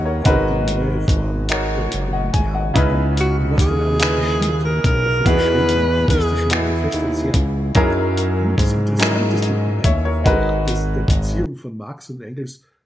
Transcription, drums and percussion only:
0.25 kick, closed hi-hat
0.68 closed hi-hat
1.08 kick, closed hi-hat
1.49 finger snap, closed hi-hat
1.92 closed hi-hat
2.34 kick, closed hi-hat
2.76 kick, closed hi-hat
3.17 closed hi-hat
3.58 kick, closed hi-hat
4.00 finger snap, closed hi-hat
4.42 closed hi-hat
4.84 kick, closed hi-hat
5.26 kick, closed hi-hat
5.69 closed hi-hat
6.08 kick, closed hi-hat
6.50 finger snap, closed hi-hat
6.92 closed hi-hat
7.34 kick, closed hi-hat
7.75 kick, closed hi-hat
8.17 closed hi-hat
8.58 kick, closed hi-hat
9.00 finger snap, closed hi-hat
9.42 closed hi-hat
9.84 kick, closed hi-hat
10.26 kick, closed hi-hat
10.68 closed hi-hat
11.08 kick, closed hi-hat

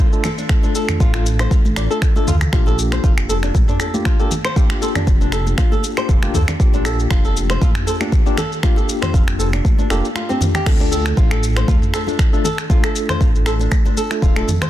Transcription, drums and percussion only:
0.13 shaker
0.24 finger snap, muted conga, high conga, low conga, shaker
0.38 shaker
0.49 finger snap, kick, shaker
0.63 muted conga, shaker
0.75 shaker
0.89 finger snap, mid tom, low conga, shaker
1.00 kick, muted conga, shaker
1.14 finger snap, shaker
1.26 shaker
1.39 finger snap, muted conga, shaker
1.51 kick, high conga, shaker
1.65 high conga, shaker
1.76 finger snap, muted conga, shaker
1.91 shaker
2.02 finger snap, kick, shaker
2.16 high conga, shaker
2.27 mid tom, muted conga, low conga, shaker
2.41 finger snap, low conga, shaker
2.53 finger snap, kick, shaker
2.66 muted conga, shaker
2.79 shaker
2.92 finger snap, shaker
3.04 kick, muted conga, shaker
3.18 finger snap, shaker
3.30 shaker
3.43 finger snap, muted conga, shaker
3.54 kick, high conga, shaker
3.68 mid tom, shaker
3.80 finger snap, muted conga, shaker
3.94 high conga, shaker
4.05 finger snap, kick, shaker
4.20 shaker
4.31 muted conga, high conga, low conga, shaker
4.45 finger snap, shaker
4.56 kick, high conga, shaker
4.70 finger snap, muted conga, shaker
4.82 shaker
4.96 finger snap, mid tom, low conga, shaker
5.07 kick, muted conga, shaker
5.21 shaker
5.32 finger snap, shaker
5.47 muted conga, shaker
5.58 finger snap, kick, high conga, shaker
5.72 high conga, shaker
5.83 muted conga, shaker
5.97 finger snap, shaker
6.09 kick, shaker
6.23 finger snap, high conga, shaker
6.34 mid tom, muted conga, low conga, shaker
6.48 finger snap, low conga, shaker
6.60 kick, shaker
6.73 muted conga, shaker
6.85 finger snap, shaker
6.99 shaker
7.11 finger snap, kick, shaker
7.25 shaker
7.37 shaker
7.50 finger snap, muted conga, shaker
7.62 kick, high conga, shaker
7.75 finger snap, mid tom, shaker
7.87 muted conga, shaker
8.00 finger snap, high conga, shaker
8.12 kick, shaker
8.27 shaker
8.38 finger snap, muted conga, high conga, low conga, shaker
8.52 shaker
8.63 finger snap, kick, high conga, shaker
8.76 muted conga, shaker
8.89 shaker
9.02 finger snap, mid tom, low conga, shaker
9.14 kick, muted conga, shaker
9.28 finger snap, shaker
9.40 shaker
9.53 finger snap, muted conga, shaker
9.65 kick, high conga, shaker
9.79 high conga, shaker
9.90 finger snap, muted conga, high conga, shaker
10.05 shaker
10.15 finger snap, high conga, shaker
10.30 high conga, shaker
10.41 mid tom, muted conga, low conga, shaker
10.55 finger snap, low conga, shaker
10.66 finger snap, kick, crash, shaker
10.80 muted conga, shaker
10.92 shaker
11.06 finger snap, shaker
11.17 kick, muted conga, shaker
11.31 finger snap, shaker
11.43 shaker
11.57 finger snap, muted conga, shaker
11.68 kick, high conga, shaker
11.82 mid tom, shaker
11.94 finger snap, muted conga, shaker
12.07 high conga, shaker
12.19 finger snap, kick, shaker
12.34 shaker
12.44 muted conga, high conga, low conga, shaker
12.58 finger snap, shaker
12.70 kick, high conga, shaker
12.84 finger snap, muted conga, shaker
12.96 shaker
13.09 finger snap, mid tom, low conga, shaker
13.21 kick, muted conga, shaker
13.35 shaker
13.46 finger snap, shaker
13.59 muted conga, shaker
13.71 finger snap, kick, high conga, shaker
13.85 high conga, shaker
13.97 muted conga, shaker
14.11 finger snap, shaker
14.22 kick, shaker
14.36 finger snap, high conga, shaker
14.48 mid tom, muted conga, low conga, shaker
14.62 finger snap, low conga, shaker

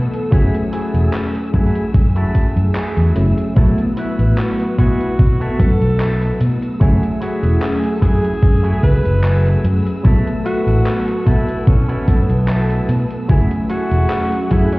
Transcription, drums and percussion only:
0.14 closed hi-hat
0.32 kick, closed hi-hat
0.54 closed hi-hat
0.73 closed hi-hat
0.95 closed hi-hat
1.13 clap, closed hi-hat
1.35 closed hi-hat
1.54 kick, closed hi-hat
1.75 closed hi-hat
1.94 kick, closed hi-hat
2.16 closed hi-hat
2.35 kick, closed hi-hat
2.57 closed hi-hat
2.75 clap, closed hi-hat
2.97 closed hi-hat
3.16 closed hi-hat
3.38 closed hi-hat
3.56 kick, closed hi-hat
3.78 closed hi-hat
3.97 closed hi-hat
4.19 closed hi-hat
4.38 clap, closed hi-hat
4.60 closed hi-hat
4.78 kick, closed hi-hat
5.00 closed hi-hat
5.19 kick, closed hi-hat
5.41 closed hi-hat
5.59 kick, closed hi-hat
5.82 closed hi-hat
6.00 clap, closed hi-hat
6.22 closed hi-hat
6.41 closed hi-hat
6.62 closed hi-hat
6.81 kick, closed hi-hat
7.03 closed hi-hat
7.22 closed hi-hat
7.43 closed hi-hat
7.62 clap, closed hi-hat
7.84 closed hi-hat
8.02 kick, closed hi-hat
8.25 closed hi-hat
8.43 kick, closed hi-hat
8.65 closed hi-hat
8.83 kick, closed hi-hat
9.05 closed hi-hat
9.24 clap, closed hi-hat
9.46 closed hi-hat
9.65 closed hi-hat
9.87 closed hi-hat
10.05 kick, closed hi-hat
10.27 closed hi-hat
10.46 closed hi-hat
10.68 closed hi-hat
10.86 clap, closed hi-hat
11.08 closed hi-hat
11.27 kick, closed hi-hat
11.48 closed hi-hat
11.67 kick, closed hi-hat
11.89 closed hi-hat
12.08 kick, closed hi-hat
12.29 closed hi-hat
12.48 clap, closed hi-hat
12.70 closed hi-hat
12.89 closed hi-hat
13.10 closed hi-hat
13.29 kick, closed hi-hat
13.51 closed hi-hat
13.70 closed hi-hat
13.91 closed hi-hat
14.10 clap, closed hi-hat
14.32 closed hi-hat
14.51 kick, closed hi-hat
14.72 closed hi-hat

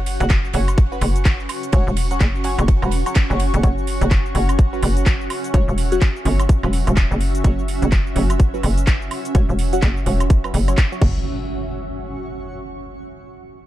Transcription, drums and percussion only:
0.06 open hi-hat, ride
0.20 closed hi-hat, shaker
0.30 kick, snare, clap, closed hi-hat, ride, shaker
0.45 shaker
0.53 open hi-hat, ride
0.68 closed hi-hat, high woodblock, shaker
0.78 kick, closed hi-hat, ride, shaker
0.92 shaker
1.01 open hi-hat, ride, high woodblock
1.16 closed hi-hat, shaker
1.25 kick, snare, clap, closed hi-hat, ride, shaker
1.40 shaker
1.49 open hi-hat, ride, high woodblock
1.63 closed hi-hat, shaker
1.72 kick, closed hi-hat, ride, shaker
1.88 shaker
1.97 open hi-hat, ride
2.11 closed hi-hat, shaker
2.20 kick, snare, clap, closed hi-hat, ride, shaker
2.35 shaker
2.44 open hi-hat, ride
2.59 closed hi-hat, high woodblock, shaker
2.68 kick, closed hi-hat, ride, shaker
2.82 high woodblock, shaker
2.91 open hi-hat, ride
3.06 closed hi-hat, high woodblock, shaker
3.15 kick, snare, clap, closed hi-hat, ride, shaker
3.31 shaker
3.39 snare, open hi-hat, ride
3.54 closed hi-hat, ride, shaker
3.63 kick, closed hi-hat, shaker
3.78 shaker
3.87 open hi-hat
4.01 closed hi-hat, shaker
4.11 kick, clap, closed hi-hat, shaker
4.26 shaker
4.35 open hi-hat
4.49 closed hi-hat, high woodblock, shaker
4.59 kick, closed hi-hat, shaker
4.73 shaker
4.83 open hi-hat, high woodblock
4.97 closed hi-hat, shaker
5.06 kick, clap, closed hi-hat, shaker
5.21 shaker
5.30 open hi-hat, high woodblock
5.44 closed hi-hat, shaker
5.54 kick, closed hi-hat, shaker
5.69 shaker
5.78 open hi-hat
5.92 closed hi-hat, shaker
6.01 kick, clap, closed hi-hat, shaker
6.16 shaker
6.25 open hi-hat
6.40 closed hi-hat, high woodblock, shaker
6.49 kick, closed hi-hat, shaker
6.63 high woodblock, shaker
6.73 open hi-hat
6.87 closed hi-hat, high woodblock, shaker
6.96 kick, clap, closed hi-hat, shaker
7.11 shaker
7.21 open hi-hat
7.35 closed hi-hat, shaker
7.44 kick, closed hi-hat, shaker
7.59 shaker
7.68 open hi-hat
7.82 closed hi-hat, shaker
7.92 kick, clap, closed hi-hat, shaker
8.07 shaker
8.16 open hi-hat
8.30 closed hi-hat, high woodblock, shaker
8.40 kick, closed hi-hat, shaker
8.54 shaker
8.63 open hi-hat, high woodblock
8.78 closed hi-hat, shaker
8.87 kick, clap, closed hi-hat, shaker
9.02 shaker
9.11 open hi-hat, high woodblock
9.25 closed hi-hat, shaker
9.35 kick, closed hi-hat, shaker
9.50 shaker
9.59 open hi-hat
9.73 closed hi-hat, shaker
9.82 kick, clap, closed hi-hat, shaker
9.97 shaker
10.06 open hi-hat
10.20 closed hi-hat, high woodblock, shaker
10.30 kick, closed hi-hat, shaker
10.44 high woodblock, shaker
10.54 open hi-hat
10.68 closed hi-hat, high woodblock, shaker
10.77 kick, clap, closed hi-hat, shaker
10.92 shaker
11.02 kick, crash

